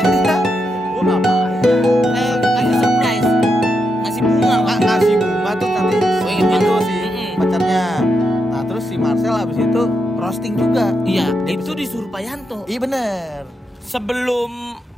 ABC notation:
X:1
M:4/4
L:1/16
Q:1/4=151
K:F#m
V:1 name="Steel-string acoustic guitar"
f2 g2 a8 f2 z2 | B2 g2 f4 f3 g f2 e2 | f2 g2 a8 f2 z2 | F2 G2 F4 F3 G F2 E2 |
F2 G2 A8 F2 z2 | z16 | z16 | z16 |
z16 |]
V:2 name="Grand piano"
[F,CA]6 z4 [F,CA]4 z2 | [B,,A,E]6 z4 [B,,A,E]4 z2 | [B,,A,E]6 z4 [B,,A,E]4 z2 | [F,CA]6 z4 [F,CA]4 z2 |
[F,CA]6 z4 [F,CA]4 z2 | [B,,A,E]6 z4 [B,,A,E]4 z2 | [B,,A,E]6 z4 [B,,A,E]4 z2 | [F,CA]16- |
[F,CA]16 |]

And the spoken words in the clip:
Ceritanya gue ngapain ya di episode Kayak itu ngasih ya? surprise. Ngasih bunga Nga- waktu itu. ngasih bunga terus nanti sembunyi tuh si Mm-mm. pacarnya. Nah, terus si Marcel habis itu roasting juga. Iya, Di itu episode- disuruh Pak Yanto. Iya bener. Sebelum